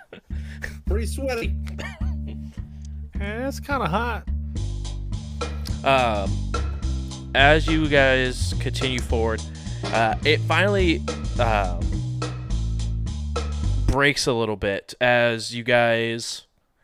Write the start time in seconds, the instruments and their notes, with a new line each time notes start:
0.30 upright bass D2
0.87 upright bass D2
1.44 upright bass D2
2.01 upright bass D2
2.57 upright bass D2
3.15 upright bass D2
3.71 upright bass D2
4.27 upright bass D2
4.55 upright bass G1, open hi-hat
4.84 closed hi-hat
5.12 upright bass D2, open hi-hat
5.41 cross-stick, closed hi-hat
5.69 upright bass D2, open hi-hat
5.98 closed hi-hat
6.15 open hi-hat
6.26 upright bass G1, open hi-hat
6.53 upright bass C#2, cross-stick, closed hi-hat
6.82 upright bass C2, open hi-hat
7.11 closed hi-hat
7.39 upright bass G1, open hi-hat
7.67 cross-stick, closed hi-hat
7.84 upright bass E1, open hi-hat
7.96 upright bass F1, open hi-hat
8.25 closed hi-hat
8.40 upright bass F2, open hi-hat
8.52 upright bass A#1, open hi-hat
8.81 cross-stick, closed hi-hat
8.89 upright bass C2
8.99 upright bass D2
9.09 upright bass D#2, open hi-hat
9.38 closed hi-hat
9.55 open hi-hat
9.66 upright bass A#1, open hi-hat
9.83 snare
9.94 cross-stick, closed hi-hat
10.11 upright bass A#1
10.22 upright bass A1, open hi-hat
10.51 closed hi-hat
10.67 open hi-hat
10.79 upright bass D2, open hi-hat
11.07 cross-stick, closed hi-hat
11.23 upright bass A1, open hi-hat
11.36 upright bass G1, open hi-hat
11.64 closed hi-hat
11.81 upright bass F#1, kick, open hi-hat
11.92 upright bass B1, open hi-hat
12.22 cross-stick, closed hi-hat
12.50 upright bass A1, open hi-hat
12.79 closed hi-hat
13.06 upright bass D2, open hi-hat
13.36 cross-stick, closed hi-hat
13.52 open hi-hat
13.63 upright bass G1, open hi-hat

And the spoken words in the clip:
Pretty sweaty. Eh, it's kind of hot. um, as you guys continue forward, uh, it finally um, breaks a little bit as you guys